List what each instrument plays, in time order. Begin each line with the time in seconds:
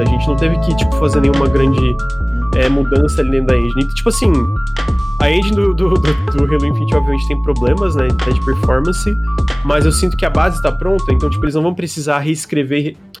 Already playing: synth pluck C#3 E3 A3 C#4, glass harmonica A3 A4 C#5 E5
0.06 808-style bass A1, synth pluck A2, soft synth lead E5, celesta A5, kick, closed hi-hat
0.27 synth pluck C#3, celesta C#6
0.38 closed hi-hat
0.49 synth pluck E3
0.70 synth pluck A3, celesta A5, closed hi-hat
0.81 808-style bass A1, kick
0.92 synth pluck C#4, soft synth lead C#5, celesta C#6, closed hi-hat
1.03 808-style bass A2
1.13 808-style bass A1, synth pluck A3, celesta E6, cross-stick
1.24 808-style bass A1, kick, closed hi-hat
1.35 synth pluck E3, celesta C#6, clap
1.45 808-style bass A1, kick, closed hi-hat
1.56 synth pluck C#3, soft synth lead A4, celesta C#6, open hi-hat
1.67 808-style bass A2, cross-stick
1.77 808-style bass D1, celesta D6, kick, closed hi-hat
1.99 808-style bass F1, celesta F6, closed hi-hat
2.10 closed hi-hat
2.20 808-style bass A1
2.42 celesta D6
2.53 808-style bass F1, kick, closed hi-hat
2.63 clap, closed hi-hat
2.85 celesta F6
2.96 808-style bass D2, kick, closed hi-hat
3.06 celesta E6
3.17 808-style bass E1, closed hi-hat
3.28 808-style bass D1
3.49 808-style bass D1, celesta D6, kick, closed hi-hat
3.71 celesta F6
3.81 closed hi-hat
4.13 celesta C#6, closed hi-hat
4.24 808-style bass D2, kick
4.34 celesta D6, closed hi-hat
4.45 808-style bass A2
4.56 808-style bass D1, celesta F6
4.67 closed hi-hat
4.78 808-style bass A1, celesta D6, clap
4.88 808-style bass D1, kick, closed hi-hat
4.99 celesta D6, open hi-hat
5.20 808-style bass A1, celesta A5, kick, closed hi-hat
5.42 celesta E6, closed hi-hat
5.53 808-style bass A2, closed hi-hat
5.63 808-style bass A1
5.85 celesta C#6
5.95 808-style bass A1, kick, closed hi-hat
6.06 clap, closed hi-hat
6.17 808-style bass A2
6.28 808-style bass A1, celesta E6, cross-stick
6.38 808-style bass A1, kick, closed hi-hat
6.49 celesta C#6
6.60 808-style bass E2, closed hi-hat
6.70 808-style bass A2
6.92 808-style bass A1, celesta A5, kick, closed hi-hat
7.13 celesta C#6
7.24 closed hi-hat
7.56 celesta A5, closed hi-hat
7.67 808-style bass A1, kick
7.77 celesta C#6, closed hi-hat
7.88 808-style bass A2
7.99 808-style bass A1, celesta E6, cross-stick
8.10 808-style bass A1, kick, closed hi-hat
8.20 celesta C#6, clap
8.31 808-style bass A1, kick, closed hi-hat
8.42 celesta C#6, open hi-hat
8.53 808-style bass A2, cross-stick
8.63 808-style bass D1, celesta D6, kick, closed hi-hat
8.85 808-style bass F1, celesta F6, closed hi-hat
8.95 closed hi-hat
9.06 808-style bass A1
9.27 celesta D6
9.38 808-style bass F1, kick, closed hi-hat
9.49 clap, closed hi-hat
9.70 celesta F6, cross-stick
9.81 808-style bass D2, kick, closed hi-hat
9.92 celesta E6
10.03 808-style bass E1, closed hi-hat
10.13 808-style bass D1
10.35 808-style bass D1, celesta D6, kick, closed hi-hat
10.56 celesta F6
10.67 closed hi-hat
10.99 celesta C#6, closed hi-hat
11.10 808-style bass D2, kick
11.20 celesta D6, closed hi-hat
11.31 808-style bass A2
11.42 808-style bass D1, celesta F6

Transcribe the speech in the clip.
A gente não teve que, tipo, fazer nenhuma grande uhum. é, mudança ali dentro da engine. E, tipo assim, a engine do, do, do, do Halo Infinite, obviamente, tem problemas, né? Até de performance. Mas eu sinto que a base tá pronta, então, tipo, eles não vão precisar reescrever